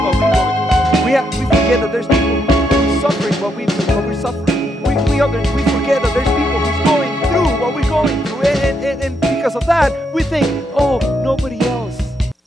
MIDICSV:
0, 0, Header, 1, 8, 480
1, 0, Start_track
1, 0, Key_signature, 4, "minor"
1, 0, Tempo, 593472
1, 1233, Time_signature, 4, 2, 24, 8
1, 6985, Key_signature, 4, "minor"
1, 9962, End_track
2, 0, Start_track
2, 0, Title_t, "Grand piano"
2, 0, Program_c, 0, 0
2, 0, Note_on_c, 0, 80, 107
2, 175, Note_on_c, 0, 76, 91
2, 194, Note_off_c, 0, 80, 0
2, 256, Note_on_c, 0, 78, 103
2, 272, Note_off_c, 0, 76, 0
2, 546, Note_off_c, 0, 78, 0
2, 558, Note_on_c, 0, 78, 115
2, 1190, Note_off_c, 0, 78, 0
2, 1216, Note_on_c, 0, 76, 91
2, 2929, Note_off_c, 0, 76, 0
2, 7459, Note_on_c, 0, 76, 87
2, 7938, Note_on_c, 0, 73, 75
2, 7959, Note_off_c, 0, 76, 0
2, 8423, Note_on_c, 0, 71, 67
2, 8440, Note_off_c, 0, 73, 0
2, 8721, Note_on_c, 0, 73, 78
2, 8741, Note_off_c, 0, 71, 0
2, 8893, Note_on_c, 0, 75, 76
2, 8911, Note_off_c, 0, 73, 0
2, 9962, Note_off_c, 0, 75, 0
2, 9962, End_track
3, 0, Start_track
3, 0, Title_t, "String section"
3, 0, Program_c, 1, 48
3, 0, Note_on_c, 1, 72, 93
3, 0, Note_on_c, 1, 84, 107
3, 1199, Note_off_c, 1, 72, 0
3, 1199, Note_off_c, 1, 84, 0
3, 1238, Note_on_c, 1, 73, 96
3, 1239, Note_on_c, 1, 85, 96
3, 1442, Note_off_c, 1, 73, 0
3, 1442, Note_off_c, 1, 85, 0
3, 1711, Note_on_c, 1, 73, 92
3, 1711, Note_on_c, 1, 85, 98
3, 1916, Note_off_c, 1, 73, 0
3, 1917, Note_off_c, 1, 85, 0
3, 2019, Note_on_c, 1, 73, 94
3, 2019, Note_on_c, 1, 85, 100
3, 2136, Note_off_c, 1, 73, 0
3, 2136, Note_off_c, 1, 85, 0
3, 2186, Note_on_c, 1, 73, 97
3, 2186, Note_on_c, 1, 85, 107
3, 2393, Note_off_c, 1, 73, 0
3, 2393, Note_off_c, 1, 85, 0
3, 4103, Note_on_c, 1, 85, 94
3, 4105, Note_on_c, 1, 68, 80
3, 4108, Note_on_c, 1, 76, 83
3, 6952, Note_off_c, 1, 85, 0
3, 6953, Note_off_c, 1, 68, 0
3, 6955, Note_off_c, 1, 76, 0
3, 9962, End_track
4, 0, Start_track
4, 0, Title_t, "Upright piano"
4, 0, Program_c, 2, 0
4, 0, Note_on_c, 2, 60, 75
4, 0, Note_on_c, 2, 63, 68
4, 0, Note_on_c, 2, 68, 68
4, 0, Note_on_c, 2, 72, 66
4, 0, Note_on_c, 2, 78, 80
4, 320, Note_off_c, 2, 68, 0
4, 321, Note_off_c, 2, 60, 0
4, 321, Note_off_c, 2, 63, 0
4, 321, Note_off_c, 2, 72, 0
4, 322, Note_off_c, 2, 78, 0
4, 1230, Note_on_c, 2, 76, 90
4, 1231, Note_on_c, 2, 49, 94
4, 1231, Note_on_c, 2, 64, 99
4, 1232, Note_on_c, 2, 61, 100
4, 1232, Note_on_c, 2, 68, 101
4, 1232, Note_on_c, 2, 73, 97
4, 1437, Note_off_c, 2, 49, 0
4, 1437, Note_off_c, 2, 64, 0
4, 1437, Note_off_c, 2, 76, 0
4, 1438, Note_off_c, 2, 61, 0
4, 1438, Note_off_c, 2, 68, 0
4, 1438, Note_off_c, 2, 73, 0
4, 1694, Note_on_c, 2, 61, 101
4, 1695, Note_on_c, 2, 73, 103
4, 1695, Note_on_c, 2, 76, 103
4, 1697, Note_on_c, 2, 64, 96
4, 1697, Note_on_c, 2, 68, 98
4, 1907, Note_off_c, 2, 61, 0
4, 1907, Note_off_c, 2, 73, 0
4, 1907, Note_off_c, 2, 76, 0
4, 1909, Note_off_c, 2, 64, 0
4, 1909, Note_off_c, 2, 68, 0
4, 2008, Note_on_c, 2, 61, 88
4, 2008, Note_on_c, 2, 76, 95
4, 2009, Note_on_c, 2, 64, 92
4, 2010, Note_on_c, 2, 68, 92
4, 2011, Note_on_c, 2, 73, 102
4, 2130, Note_off_c, 2, 61, 0
4, 2130, Note_off_c, 2, 64, 0
4, 2130, Note_off_c, 2, 76, 0
4, 2131, Note_off_c, 2, 68, 0
4, 2131, Note_off_c, 2, 73, 0
4, 2179, Note_on_c, 2, 61, 91
4, 2185, Note_on_c, 2, 64, 93
4, 2185, Note_on_c, 2, 73, 89
4, 2185, Note_on_c, 2, 76, 93
4, 2187, Note_on_c, 2, 68, 86
4, 2389, Note_off_c, 2, 61, 0
4, 2392, Note_off_c, 2, 64, 0
4, 2393, Note_off_c, 2, 68, 0
4, 2393, Note_off_c, 2, 73, 0
4, 2393, Note_off_c, 2, 76, 0
4, 3136, Note_on_c, 2, 64, 79
4, 3137, Note_on_c, 2, 73, 72
4, 3139, Note_on_c, 2, 49, 74
4, 3141, Note_on_c, 2, 68, 79
4, 3144, Note_on_c, 2, 76, 88
4, 3553, Note_off_c, 2, 64, 0
4, 3553, Note_off_c, 2, 73, 0
4, 3555, Note_off_c, 2, 68, 0
4, 3557, Note_off_c, 2, 76, 0
4, 3891, Note_off_c, 2, 49, 0
4, 3913, Note_on_c, 2, 64, 69
4, 3915, Note_on_c, 2, 73, 72
4, 3917, Note_on_c, 2, 68, 72
4, 3919, Note_on_c, 2, 78, 90
4, 3968, Note_off_c, 2, 64, 0
4, 3968, Note_off_c, 2, 73, 0
4, 3970, Note_off_c, 2, 68, 0
4, 3971, Note_off_c, 2, 78, 0
4, 4006, Note_on_c, 2, 68, 87
4, 4007, Note_on_c, 2, 64, 93
4, 4008, Note_on_c, 2, 73, 74
4, 4011, Note_on_c, 2, 76, 101
4, 4518, Note_off_c, 2, 68, 0
4, 4519, Note_off_c, 2, 64, 0
4, 4519, Note_off_c, 2, 73, 0
4, 4521, Note_off_c, 2, 76, 0
4, 5056, Note_on_c, 2, 64, 75
4, 5057, Note_on_c, 2, 49, 74
4, 5057, Note_on_c, 2, 68, 80
4, 5060, Note_on_c, 2, 73, 68
4, 5061, Note_on_c, 2, 78, 92
4, 5472, Note_off_c, 2, 64, 0
4, 5473, Note_off_c, 2, 68, 0
4, 5474, Note_off_c, 2, 73, 0
4, 5475, Note_off_c, 2, 78, 0
4, 5811, Note_off_c, 2, 49, 0
4, 5838, Note_on_c, 2, 64, 74
4, 5838, Note_on_c, 2, 68, 74
4, 5843, Note_on_c, 2, 78, 84
4, 5845, Note_on_c, 2, 73, 72
4, 5889, Note_off_c, 2, 64, 0
4, 5890, Note_off_c, 2, 68, 0
4, 5892, Note_off_c, 2, 78, 0
4, 5893, Note_off_c, 2, 73, 0
4, 5928, Note_on_c, 2, 64, 91
4, 5931, Note_on_c, 2, 68, 80
4, 5934, Note_on_c, 2, 73, 76
4, 5934, Note_on_c, 2, 76, 95
4, 6440, Note_off_c, 2, 64, 0
4, 6442, Note_off_c, 2, 68, 0
4, 6443, Note_off_c, 2, 73, 0
4, 6443, Note_off_c, 2, 76, 0
4, 6976, Note_on_c, 2, 49, 64
4, 6980, Note_on_c, 2, 64, 73
4, 6981, Note_on_c, 2, 73, 69
4, 6981, Note_on_c, 2, 76, 81
4, 6982, Note_on_c, 2, 68, 64
4, 7513, Note_off_c, 2, 64, 0
4, 7513, Note_off_c, 2, 73, 0
4, 7513, Note_off_c, 2, 76, 0
4, 7514, Note_off_c, 2, 68, 0
4, 7734, Note_off_c, 2, 49, 0
4, 8732, Note_on_c, 2, 64, 69
4, 8732, Note_on_c, 2, 73, 59
4, 8734, Note_on_c, 2, 68, 66
4, 8737, Note_on_c, 2, 78, 77
4, 8829, Note_off_c, 2, 64, 0
4, 8829, Note_off_c, 2, 73, 0
4, 8831, Note_off_c, 2, 68, 0
4, 8832, Note_off_c, 2, 78, 0
4, 8911, Note_on_c, 2, 66, 58
4, 8912, Note_on_c, 2, 47, 54
4, 8912, Note_on_c, 2, 63, 67
4, 8915, Note_on_c, 2, 71, 55
4, 8916, Note_on_c, 2, 74, 59
4, 8968, Note_on_c, 2, 75, 70
4, 8981, Note_off_c, 2, 74, 0
4, 9444, Note_off_c, 2, 63, 0
4, 9444, Note_off_c, 2, 66, 0
4, 9446, Note_off_c, 2, 71, 0
4, 9472, Note_off_c, 2, 75, 0
4, 9668, Note_off_c, 2, 47, 0
4, 9962, End_track
5, 0, Start_track
5, 0, Title_t, "Clean electric guitar"
5, 0, Program_c, 3, 27
5, 751, Note_on_c, 3, 60, 89
5, 757, Note_on_c, 3, 63, 96
5, 762, Note_on_c, 3, 68, 93
5, 881, Note_off_c, 3, 60, 0
5, 884, Note_off_c, 3, 63, 0
5, 887, Note_off_c, 3, 68, 0
5, 1230, Note_on_c, 3, 61, 90
5, 1238, Note_on_c, 3, 64, 86
5, 1242, Note_on_c, 3, 68, 99
5, 1437, Note_off_c, 3, 61, 0
5, 1441, Note_off_c, 3, 64, 0
5, 1443, Note_off_c, 3, 68, 0
5, 1710, Note_on_c, 3, 61, 105
5, 1718, Note_on_c, 3, 64, 106
5, 1722, Note_on_c, 3, 68, 116
5, 1916, Note_off_c, 3, 61, 0
5, 1920, Note_off_c, 3, 64, 0
5, 1923, Note_off_c, 3, 68, 0
5, 2012, Note_on_c, 3, 61, 101
5, 2017, Note_on_c, 3, 64, 94
5, 2025, Note_on_c, 3, 68, 103
5, 2132, Note_off_c, 3, 61, 0
5, 2135, Note_off_c, 3, 64, 0
5, 2139, Note_off_c, 3, 68, 0
5, 2189, Note_on_c, 3, 61, 104
5, 2195, Note_on_c, 3, 64, 92
5, 2198, Note_on_c, 3, 68, 97
5, 2394, Note_off_c, 3, 61, 0
5, 2398, Note_off_c, 3, 64, 0
5, 2400, Note_off_c, 3, 68, 0
5, 3622, Note_on_c, 3, 61, 84
5, 3629, Note_on_c, 3, 64, 70
5, 3631, Note_on_c, 3, 68, 76
5, 3752, Note_off_c, 3, 61, 0
5, 3755, Note_off_c, 3, 64, 0
5, 3756, Note_off_c, 3, 68, 0
5, 4580, Note_on_c, 3, 61, 88
5, 4587, Note_on_c, 3, 64, 90
5, 4594, Note_on_c, 3, 68, 88
5, 4710, Note_off_c, 3, 61, 0
5, 4714, Note_off_c, 3, 64, 0
5, 4717, Note_off_c, 3, 68, 0
5, 5539, Note_on_c, 3, 61, 90
5, 5544, Note_on_c, 3, 64, 95
5, 5549, Note_on_c, 3, 68, 88
5, 5670, Note_off_c, 3, 61, 0
5, 5672, Note_off_c, 3, 64, 0
5, 5675, Note_off_c, 3, 68, 0
5, 6503, Note_on_c, 3, 61, 78
5, 6510, Note_on_c, 3, 64, 81
5, 6515, Note_on_c, 3, 68, 81
5, 6632, Note_off_c, 3, 61, 0
5, 6636, Note_off_c, 3, 64, 0
5, 6639, Note_off_c, 3, 68, 0
5, 7462, Note_on_c, 3, 61, 66
5, 7468, Note_on_c, 3, 64, 81
5, 7474, Note_on_c, 3, 68, 80
5, 7593, Note_off_c, 3, 61, 0
5, 7596, Note_off_c, 3, 64, 0
5, 7600, Note_off_c, 3, 68, 0
5, 8421, Note_on_c, 3, 61, 75
5, 8427, Note_on_c, 3, 64, 74
5, 8431, Note_on_c, 3, 68, 79
5, 8555, Note_off_c, 3, 61, 0
5, 8558, Note_off_c, 3, 64, 0
5, 8560, Note_off_c, 3, 68, 0
5, 9385, Note_on_c, 3, 63, 77
5, 9393, Note_on_c, 3, 66, 73
5, 9396, Note_on_c, 3, 71, 81
5, 9520, Note_off_c, 3, 63, 0
5, 9524, Note_off_c, 3, 66, 0
5, 9525, Note_off_c, 3, 71, 0
5, 9962, End_track
6, 0, Start_track
6, 0, Title_t, "Tonewheel organ"
6, 0, Program_c, 4, 16
6, 0, Note_on_c, 4, 51, 68
6, 0, Note_on_c, 4, 56, 64
6, 0, Note_on_c, 4, 60, 60
6, 0, Note_on_c, 4, 68, 75
6, 1212, Note_off_c, 4, 60, 0
6, 1214, Note_off_c, 4, 51, 0
6, 1248, Note_on_c, 4, 61, 70
6, 1250, Note_on_c, 4, 52, 70
6, 3115, Note_off_c, 4, 56, 0
6, 3116, Note_off_c, 4, 68, 0
6, 3134, Note_off_c, 4, 61, 0
6, 3135, Note_off_c, 4, 52, 0
6, 3151, Note_on_c, 4, 52, 68
6, 3151, Note_on_c, 4, 68, 74
6, 3156, Note_on_c, 4, 56, 59
6, 3160, Note_on_c, 4, 61, 54
6, 6955, Note_off_c, 4, 52, 0
6, 6955, Note_off_c, 4, 68, 0
6, 6957, Note_off_c, 4, 56, 0
6, 6960, Note_off_c, 4, 61, 0
6, 9962, End_track
7, 0, Start_track
7, 0, Title_t, "Upright bass"
7, 0, Program_c, 5, 32
7, 106, Note_on_c, 5, 32, 96
7, 244, Note_off_c, 5, 32, 0
7, 274, Note_on_c, 5, 44, 91
7, 517, Note_off_c, 5, 44, 0
7, 576, Note_on_c, 5, 39, 88
7, 839, Note_off_c, 5, 39, 0
7, 1072, Note_on_c, 5, 32, 85
7, 1136, Note_off_c, 5, 32, 0
7, 1153, Note_on_c, 5, 36, 88
7, 1220, Note_off_c, 5, 36, 0
7, 1237, Note_on_c, 5, 37, 102
7, 1441, Note_off_c, 5, 37, 0
7, 1717, Note_on_c, 5, 37, 102
7, 1920, Note_off_c, 5, 37, 0
7, 2018, Note_on_c, 5, 37, 99
7, 2135, Note_off_c, 5, 37, 0
7, 2196, Note_on_c, 5, 37, 103
7, 2399, Note_off_c, 5, 37, 0
7, 3148, Note_on_c, 5, 37, 100
7, 3389, Note_off_c, 5, 37, 0
7, 3451, Note_on_c, 5, 40, 91
7, 3591, Note_off_c, 5, 40, 0
7, 3618, Note_on_c, 5, 49, 89
7, 3863, Note_off_c, 5, 49, 0
7, 3933, Note_on_c, 5, 32, 85
7, 4071, Note_off_c, 5, 32, 0
7, 4099, Note_on_c, 5, 32, 93
7, 4492, Note_off_c, 5, 32, 0
7, 4492, Note_on_c, 5, 37, 89
7, 4684, Note_off_c, 5, 37, 0
7, 4886, Note_on_c, 5, 40, 83
7, 4956, Note_off_c, 5, 40, 0
7, 4979, Note_on_c, 5, 36, 79
7, 5047, Note_off_c, 5, 36, 0
7, 5068, Note_on_c, 5, 37, 100
7, 5377, Note_off_c, 5, 37, 0
7, 5377, Note_on_c, 5, 40, 85
7, 5513, Note_off_c, 5, 40, 0
7, 5552, Note_on_c, 5, 49, 89
7, 5859, Note_on_c, 5, 32, 82
7, 5871, Note_off_c, 5, 49, 0
7, 5995, Note_off_c, 5, 32, 0
7, 6028, Note_on_c, 5, 49, 93
7, 6269, Note_off_c, 5, 49, 0
7, 6331, Note_on_c, 5, 32, 82
7, 6592, Note_off_c, 5, 32, 0
7, 6816, Note_on_c, 5, 36, 84
7, 6883, Note_off_c, 5, 36, 0
7, 6899, Note_on_c, 5, 36, 84
7, 6968, Note_off_c, 5, 36, 0
7, 6988, Note_on_c, 5, 37, 83
7, 7230, Note_off_c, 5, 37, 0
7, 7289, Note_on_c, 5, 40, 74
7, 7472, Note_on_c, 5, 49, 76
7, 7484, Note_off_c, 5, 40, 0
7, 7776, Note_on_c, 5, 32, 68
7, 7788, Note_off_c, 5, 49, 0
7, 7915, Note_off_c, 5, 32, 0
7, 7945, Note_on_c, 5, 49, 84
7, 8190, Note_off_c, 5, 49, 0
7, 8253, Note_on_c, 5, 32, 78
7, 8517, Note_off_c, 5, 32, 0
7, 8731, Note_on_c, 5, 35, 80
7, 8804, Note_off_c, 5, 35, 0
7, 8822, Note_on_c, 5, 34, 67
7, 8894, Note_off_c, 5, 34, 0
7, 8906, Note_on_c, 5, 35, 92
7, 9152, Note_off_c, 5, 35, 0
7, 9210, Note_on_c, 5, 37, 74
7, 9355, Note_off_c, 5, 37, 0
7, 9389, Note_on_c, 5, 35, 72
7, 9636, Note_off_c, 5, 35, 0
7, 9700, Note_on_c, 5, 35, 72
7, 9842, Note_off_c, 5, 35, 0
7, 9865, Note_on_c, 5, 47, 95
7, 9962, Note_off_c, 5, 47, 0
7, 9962, End_track
8, 0, Start_track
8, 0, Title_t, "Drums"
8, 103, Note_on_c, 9, 42, 63
8, 107, Note_on_c, 9, 36, 93
8, 184, Note_off_c, 9, 42, 0
8, 188, Note_off_c, 9, 36, 0
8, 274, Note_on_c, 9, 36, 102
8, 281, Note_on_c, 9, 42, 90
8, 354, Note_off_c, 9, 36, 0
8, 362, Note_off_c, 9, 42, 0
8, 577, Note_on_c, 9, 42, 91
8, 578, Note_on_c, 9, 36, 99
8, 580, Note_on_c, 9, 38, 43
8, 658, Note_off_c, 9, 42, 0
8, 659, Note_off_c, 9, 36, 0
8, 661, Note_off_c, 9, 38, 0
8, 679, Note_on_c, 9, 38, 35
8, 759, Note_on_c, 9, 42, 99
8, 760, Note_off_c, 9, 38, 0
8, 760, Note_on_c, 9, 38, 120
8, 840, Note_off_c, 9, 42, 0
8, 841, Note_off_c, 9, 38, 0
8, 1067, Note_on_c, 9, 42, 96
8, 1148, Note_off_c, 9, 42, 0
8, 1239, Note_on_c, 9, 36, 114
8, 1243, Note_on_c, 9, 49, 90
8, 1246, Note_on_c, 9, 38, 99
8, 1319, Note_off_c, 9, 36, 0
8, 1324, Note_off_c, 9, 49, 0
8, 1327, Note_off_c, 9, 38, 0
8, 1716, Note_on_c, 9, 36, 101
8, 1719, Note_on_c, 9, 38, 101
8, 1797, Note_off_c, 9, 36, 0
8, 1800, Note_off_c, 9, 38, 0
8, 2019, Note_on_c, 9, 36, 113
8, 2024, Note_on_c, 9, 38, 106
8, 2100, Note_off_c, 9, 36, 0
8, 2105, Note_off_c, 9, 38, 0
8, 2191, Note_on_c, 9, 49, 90
8, 2193, Note_on_c, 9, 36, 102
8, 2195, Note_on_c, 9, 38, 123
8, 2272, Note_off_c, 9, 49, 0
8, 2274, Note_off_c, 9, 36, 0
8, 2275, Note_off_c, 9, 38, 0
8, 2499, Note_on_c, 9, 38, 81
8, 2580, Note_off_c, 9, 38, 0
8, 2586, Note_on_c, 9, 38, 73
8, 2667, Note_off_c, 9, 38, 0
8, 2676, Note_on_c, 9, 38, 88
8, 2757, Note_off_c, 9, 38, 0
8, 2977, Note_on_c, 9, 38, 115
8, 3058, Note_off_c, 9, 38, 0
8, 3065, Note_on_c, 9, 38, 98
8, 3146, Note_off_c, 9, 38, 0
8, 3146, Note_on_c, 9, 36, 110
8, 3146, Note_on_c, 9, 42, 71
8, 3227, Note_off_c, 9, 36, 0
8, 3227, Note_off_c, 9, 42, 0
8, 3446, Note_on_c, 9, 42, 58
8, 3527, Note_off_c, 9, 42, 0
8, 3618, Note_on_c, 9, 42, 81
8, 3623, Note_on_c, 9, 38, 97
8, 3699, Note_off_c, 9, 42, 0
8, 3704, Note_off_c, 9, 38, 0
8, 3924, Note_on_c, 9, 42, 62
8, 3931, Note_on_c, 9, 36, 82
8, 4005, Note_off_c, 9, 42, 0
8, 4012, Note_off_c, 9, 36, 0
8, 4021, Note_on_c, 9, 38, 33
8, 4099, Note_on_c, 9, 36, 94
8, 4102, Note_off_c, 9, 38, 0
8, 4110, Note_on_c, 9, 42, 73
8, 4180, Note_off_c, 9, 36, 0
8, 4190, Note_off_c, 9, 42, 0
8, 4404, Note_on_c, 9, 36, 91
8, 4404, Note_on_c, 9, 42, 83
8, 4407, Note_on_c, 9, 38, 34
8, 4485, Note_off_c, 9, 36, 0
8, 4485, Note_off_c, 9, 42, 0
8, 4488, Note_off_c, 9, 38, 0
8, 4504, Note_on_c, 9, 38, 34
8, 4584, Note_on_c, 9, 42, 90
8, 4585, Note_off_c, 9, 38, 0
8, 4585, Note_on_c, 9, 38, 100
8, 4665, Note_off_c, 9, 42, 0
8, 4666, Note_off_c, 9, 38, 0
8, 4886, Note_on_c, 9, 36, 96
8, 4895, Note_on_c, 9, 42, 89
8, 4967, Note_off_c, 9, 36, 0
8, 4976, Note_off_c, 9, 42, 0
8, 5067, Note_on_c, 9, 36, 87
8, 5067, Note_on_c, 9, 42, 65
8, 5148, Note_off_c, 9, 36, 0
8, 5148, Note_off_c, 9, 42, 0
8, 5374, Note_on_c, 9, 42, 62
8, 5455, Note_off_c, 9, 42, 0
8, 5545, Note_on_c, 9, 42, 84
8, 5550, Note_on_c, 9, 38, 95
8, 5626, Note_off_c, 9, 42, 0
8, 5631, Note_off_c, 9, 38, 0
8, 5855, Note_on_c, 9, 42, 64
8, 5858, Note_on_c, 9, 36, 75
8, 5936, Note_off_c, 9, 42, 0
8, 5939, Note_off_c, 9, 36, 0
8, 6026, Note_on_c, 9, 36, 103
8, 6038, Note_on_c, 9, 42, 83
8, 6107, Note_off_c, 9, 36, 0
8, 6118, Note_off_c, 9, 42, 0
8, 6332, Note_on_c, 9, 36, 99
8, 6339, Note_on_c, 9, 42, 83
8, 6412, Note_off_c, 9, 36, 0
8, 6420, Note_off_c, 9, 42, 0
8, 6516, Note_on_c, 9, 38, 58
8, 6597, Note_off_c, 9, 38, 0
8, 6669, Note_on_c, 9, 38, 55
8, 6750, Note_off_c, 9, 38, 0
8, 6819, Note_on_c, 9, 38, 83
8, 6900, Note_off_c, 9, 38, 0
8, 6906, Note_on_c, 9, 38, 82
8, 6987, Note_off_c, 9, 38, 0
8, 6988, Note_on_c, 9, 36, 83
8, 6988, Note_on_c, 9, 42, 61
8, 7068, Note_off_c, 9, 42, 0
8, 7069, Note_off_c, 9, 36, 0
8, 7293, Note_on_c, 9, 42, 55
8, 7374, Note_off_c, 9, 42, 0
8, 7463, Note_on_c, 9, 42, 84
8, 7468, Note_on_c, 9, 38, 77
8, 7544, Note_off_c, 9, 42, 0
8, 7549, Note_off_c, 9, 38, 0
8, 7772, Note_on_c, 9, 42, 59
8, 7776, Note_on_c, 9, 36, 79
8, 7853, Note_off_c, 9, 42, 0
8, 7857, Note_off_c, 9, 36, 0
8, 7942, Note_on_c, 9, 36, 83
8, 7951, Note_on_c, 9, 42, 74
8, 8023, Note_off_c, 9, 36, 0
8, 8032, Note_off_c, 9, 42, 0
8, 8248, Note_on_c, 9, 42, 74
8, 8249, Note_on_c, 9, 36, 82
8, 8251, Note_on_c, 9, 38, 31
8, 8329, Note_off_c, 9, 42, 0
8, 8330, Note_off_c, 9, 36, 0
8, 8332, Note_off_c, 9, 38, 0
8, 8429, Note_on_c, 9, 38, 101
8, 8429, Note_on_c, 9, 42, 85
8, 8509, Note_off_c, 9, 42, 0
8, 8510, Note_off_c, 9, 38, 0
8, 8728, Note_on_c, 9, 36, 83
8, 8740, Note_on_c, 9, 42, 75
8, 8809, Note_off_c, 9, 36, 0
8, 8820, Note_off_c, 9, 42, 0
8, 8906, Note_on_c, 9, 42, 67
8, 8907, Note_on_c, 9, 36, 90
8, 8987, Note_off_c, 9, 42, 0
8, 8988, Note_off_c, 9, 36, 0
8, 9209, Note_on_c, 9, 36, 84
8, 9214, Note_on_c, 9, 42, 62
8, 9290, Note_off_c, 9, 36, 0
8, 9295, Note_off_c, 9, 42, 0
8, 9387, Note_on_c, 9, 42, 81
8, 9392, Note_on_c, 9, 38, 84
8, 9468, Note_off_c, 9, 42, 0
8, 9473, Note_off_c, 9, 38, 0
8, 9701, Note_on_c, 9, 36, 74
8, 9702, Note_on_c, 9, 42, 53
8, 9782, Note_off_c, 9, 36, 0
8, 9783, Note_off_c, 9, 42, 0
8, 9867, Note_on_c, 9, 36, 83
8, 9877, Note_on_c, 9, 42, 70
8, 9948, Note_off_c, 9, 36, 0
8, 9958, Note_off_c, 9, 42, 0
8, 9962, End_track
0, 0, End_of_file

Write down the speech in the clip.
what we're going through. We, ha- we forget that there's people who, who's suffering what, we've, what we're suffering. We, we, under, we forget that there's people who's going through what we're going through. And, and, and because of that, we think, oh, nobody else